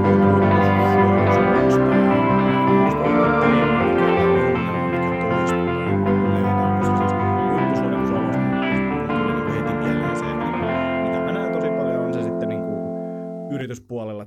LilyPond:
<<
  \new Staff \with { instrumentName = "Analog synth pad" } { \time 4/4 \key f \major \tempo 4 = 159 << { <f'' b''>1 | <e'' c'''>2.~ <e'' c'''>8 <f'' d'''>8~ | <f'' d'''>2 <g'' c'''>2 | r1 |
r1 | r1 | r1 | r1 |
r1 | } \\ { <g' d''>1~ | <g' d''>2.~ <g' d''>8 <bes' d''>8~ | <bes' d''>2 a'2 | r1 |
r1 | r1 | r1 | r1 |
r1 | } >> }
  \new Staff \with { instrumentName = "Steel-string acoustic guitar" } { \time 4/4 \key f \major <g, d f b f' g'>8 <f b f' g'>8 <g, d f b f' g'>8 <f b f' g'>8 <f b f' g'>4 <g, d f b f' g'>8 <f b f' g'>8 | <c g d' e' g'>8 <d' e' g'>8 <c g d' e' g'>8 <d' e' g'>8 <g d' e' g'>4 <c g d' e' g'>8 <bes d' bes'>8 | <d f bes d' bes'>8 <bes d' bes'>8 <d f bes d' bes'>8 <bes d' bes'>8 <f c' g' a'>4 <f c' g' a'>8 <c' g' a'>8 | <f c' f' a'>8 <c' f' a'>8 <f c' f' a'>4 <f c' f' a'>4 <f c' f' a'>8 <f b f' g'>8 |
<g, d f b f' g'>8 <f b f' g'>8 <f b f' g'>4 <g, d f b f' g'>4 <f b f' g'>8 <f b f' g'>8 | <c g d' e' g'>8 <d' e' g'>8 <g d' e' g'>4 <c g d' e' g'>4 <g d' e' g'>8 <bes d' bes'>8 | <d f bes d' bes'>8 <bes bes'>8 <f bes d' bes'>4 <d f bes d' bes'>4 <f bes d' bes'>8 <bes d' bes'>8 | <f c' f' a'>1~ |
<f c' f' a'>1 | }
  \new Staff \with { instrumentName = "Clean electric guitar" } { \time 4/4 \key f \major g,8 f8 a16 b16 f'8 b8 f'8 a16 b16 f8 | c8 g8 d'8 e'8 c'16 d'16 e'8 d'8 d8 | d8 bes8 c'16 d'16 f'8 f8 g'16 a'16 g'8 c'8 | <f a'>8 c'8 f'8 c'8 f'8 a'8 f'8 g,8 |
<g, f'>8 f8 b8 f8 b8 f'8 b8 f8 | <c e'>8 g8 d'8 g8 d'8 d'16 e'16 d'8 d8 | <d f'>8 bes8 d'8 bes8 d'8 f'8 d'8 bes8 | <f a c' f'>1~ |
<f a c' f'>1 | }
  \new Staff \with { instrumentName = "Picked electric bass" } { \clef bass \time 4/4 \key f \major g,,8 g,,8 g,,8 g,,8 g,,8 g,8 g,,8 b,,8 | c,8 c,8 c,8 bes,,8 c,8 c8 c,8 d,8~ | d,8 d,8 d,8 d,8 f,8 f8 f,8 e,8 | f,,8 f,,8 f,,8 e,,8 f,,8 f,8 f,,8 g,,8~ |
g,,8 g,,8 g,,8 g,,8 g,,8 g,8 g,,8 b,,8 | c,8 c,8 c,8 bes,,8 c,8 c8 c,8 d,8~ | d,8 d,8 d,8 d,8 d,8 d8 d,8 e,8 | f,,1~ |
f,,1 | }
>>